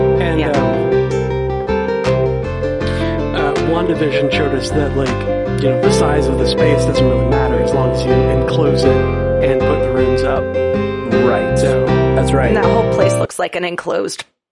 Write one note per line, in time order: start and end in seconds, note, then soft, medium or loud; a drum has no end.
0.00 0.40 C2 loud
0.00 0.16 C3 medium
0.00 0.16 E3 medium
0.00 0.14 G3 medium
0.00 0.15 C4 medium
0.00 0.16 G4 medium
0.00 0.54 G4 medium
0.00 0.17 A#4 medium
0.15 0.53 G3 medium
0.15 0.53 C4 medium
0.15 0.53 G4 medium
0.15 0.53 A#4 medium
0.53 0.85 A#1 medium
0.53 0.92 C3 medium
0.53 0.92 E3 medium
0.53 0.90 G3 medium
0.53 0.91 C4 medium
0.53 0.72 E4 medium
0.53 0.92 G4 medium
0.53 0.92 A#4 medium
0.53 clap medium
0.73 0.93 F4 medium
0.91 1.54 C2 medium
0.91 1.11 G3 medium
0.91 1.10 C4 medium
0.91 1.11 G4 medium
0.91 1.09 G4 medium
0.91 1.08 A#4 medium
1.09 1.66 G3 soft
1.09 1.66 C4 soft
1.09 1.67 G4 soft
1.09 1.30 A4 medium
1.09 1.67 A#4 medium
1.30 1.48 A#4 medium
1.50 1.68 G4 medium
1.67 1.99 D2 medium
1.67 2.04 G3 medium
1.67 2.05 C4 medium
1.67 2.05 G4 medium
1.67 1.88 A4 medium
1.67 2.05 A#4 medium
1.88 2.05 A#4 medium
2.04 2.36 C2 medium
2.04 2.24 C3 medium
2.04 2.24 E3 medium
2.04 2.24 G3 medium
2.04 2.24 C4 medium
2.04 2.23 G4 medium
2.04 2.22 A#4 medium
2.04 2.26 C5 medium
2.04 clap medium
2.23 2.41 G3 soft
2.23 2.42 C4 soft
2.23 2.43 G4 soft
2.23 2.43 A#4 soft
2.23 2.44 A#4 medium
2.42 2.74 F1 medium
2.42 2.61 A3 medium
2.42 2.62 D4 medium
2.42 2.61 A4 medium
2.42 2.63 A4 medium
2.42 2.60 C5 medium
2.61 2.80 D4 soft
2.61 2.81 G4 medium
2.61 2.80 A4 soft
2.61 2.80 C5 soft
2.80 3.43 F1 medium
2.80 3.18 F3 medium
2.80 3.17 A3 medium
2.80 3.17 D4 medium
2.80 3.00 F4 medium
2.80 3.18 A4 medium
2.80 3.19 C5 medium
3.01 3.19 E4 medium
3.18 3.55 A3 medium
3.18 3.55 D4 medium
3.18 3.39 D4 medium
3.18 3.56 A4 medium
3.18 3.56 C5 medium
3.38 3.57 G4 medium
3.56 3.88 G1 medium
3.56 3.94 F3 medium
3.56 3.92 A3 medium
3.56 3.93 D4 medium
3.56 3.76 F4 medium
3.56 3.94 A4 medium
3.56 3.95 C5 medium
3.56 clap medium
3.76 3.95 E4 medium
3.94 4.25 F1 medium
3.94 4.13 A3 medium
3.94 4.13 D4 medium
3.94 5.46 D4 medium
3.94 4.12 A4 medium
3.94 4.11 C5 medium
4.12 4.31 D4 soft
4.12 4.32 A4 soft
4.12 4.32 C5 medium
4.31 4.63 G1 medium
4.31 4.68 G3 medium
4.31 4.69 D4 medium
4.31 4.70 F4 medium
4.31 4.70 C5 medium
4.69 5.01 F1 medium
4.69 5.06 G3 medium
4.69 5.06 D4 medium
4.69 5.07 F4 medium
4.69 5.07 C5 medium
5.07 5.39 G1 medium
5.07 5.26 G3 medium
5.07 5.27 D4 medium
5.07 5.26 F4 medium
5.07 5.25 C5 medium
5.07 clap medium
5.26 5.45 D4 soft
5.26 5.46 F4 soft
5.26 5.45 C5 soft
5.45 5.77 B1 medium
5.45 5.64 G3 medium
5.45 5.65 D4 medium
5.45 5.64 F4 medium
5.45 5.62 C5 medium
5.64 5.83 D4 soft
5.64 5.84 F4 soft
5.64 5.83 C5 medium
5.83 6.45 C2 loud
5.83 6.40 C3 medium
5.83 6.40 E3 medium
5.83 6.40 G3 medium
5.83 6.40 C4 medium
5.83 6.39 E4 medium
5.83 6.55 A4 loud
5.83 6.38 B4 medium
6.39 6.58 G3 soft
6.39 6.58 C4 soft
6.39 6.59 E4 soft
6.39 6.58 B4 medium
6.58 6.90 B1 medium
6.58 6.96 E3 medium
6.58 6.94 G3 medium
6.58 6.96 C4 medium
6.58 6.96 E4 medium
6.58 6.95 B4 loud
6.58 6.97 B4 medium
6.95 7.58 B1 medium
6.95 7.53 G3 medium
6.95 7.53 C4 medium
6.95 7.52 E4 medium
6.95 7.31 C5 loud
7.32 8.07 A4 loud
7.53 7.70 G3 soft
7.53 7.71 C4 soft
7.53 7.72 E4 soft
7.53 7.72 B4 medium
7.71 8.03 C2 medium
7.71 8.09 G3 medium
7.71 8.09 C4 medium
7.71 8.09 E4 medium
7.71 8.10 B4 medium
8.07 8.41 B1 loud
8.07 8.66 E3 medium
8.07 8.66 G3 medium
8.07 8.66 C4 medium
8.07 8.65 E4 medium
8.07 8.81 G4 medium
8.07 8.64 B4 medium
8.48 8.79 C2 medium
8.65 8.84 G3 soft
8.65 8.84 C4 soft
8.65 8.85 E4 soft
8.65 8.85 B4 medium
8.83 9.47 F1 loud
8.83 9.41 F3 medium
8.83 9.41 G#3 medium
8.83 9.42 C4 medium
8.83 9.95 G4 medium
8.83 9.41 G4 medium
8.83 9.40 C5 medium
9.41 9.60 C4 soft
9.41 9.60 G4 soft
9.41 9.60 C5 medium
9.60 9.92 G1 medium
9.60 9.79 F3 medium
9.60 9.79 G#3 medium
9.60 9.80 C4 medium
9.60 9.79 G4 medium
9.60 9.78 C5 medium
9.79 9.97 C4 soft
9.79 9.98 G4 soft
9.79 9.98 C5 soft
9.97 10.29 F1 medium
9.97 10.54 G#3 medium
9.97 10.55 C4 medium
9.97 11.07 G4 medium
9.97 10.54 G4 medium
9.97 10.53 C5 medium
10.36 10.67 F2 loud
10.54 10.73 C4 soft
10.54 10.73 G4 soft
10.54 10.73 C5 medium
10.73 11.05 G1 medium
10.73 11.10 G#3 medium
10.73 11.11 C4 medium
10.73 11.11 G4 medium
10.73 11.12 C5 medium
11.11 11.42 G#1 medium
11.11 11.68 F3 medium
11.11 11.68 G#3 medium
11.11 11.68 C4 loud
11.11 11.68 G4 loud
11.11 11.66 C5 loud
11.49 11.80 C2 medium
11.68 11.87 C4 soft
11.68 11.87 G4 medium
11.68 11.87 C5 soft
11.87 12.49 C2 loud
11.87 12.44 C3 medium
11.87 12.44 E3 medium
11.87 12.44 G3 medium
11.87 12.44 C4 medium
11.87 12.43 E4 medium
11.87 12.62 G4 loud
11.87 12.42 A#4 loud
12.43 12.62 G3 soft
12.43 12.63 C4 soft
12.43 12.63 E4 medium
12.43 12.62 A#4 medium
12.63 12.94 A#1 medium
12.63 13.00 C3 medium
12.63 13.00 E3 medium
12.63 12.98 G3 medium
12.63 12.99 C4 medium
12.63 13.00 E4 medium
12.63 13.01 A#4 loud
12.63 13.01 A#4 medium
13.00 13.26 A#1 medium
13.00 13.26 G3 medium
13.00 13.26 C4 medium
13.00 13.26 E4 medium
13.00 13.26 A#4 medium
13.00 13.26 D5 loud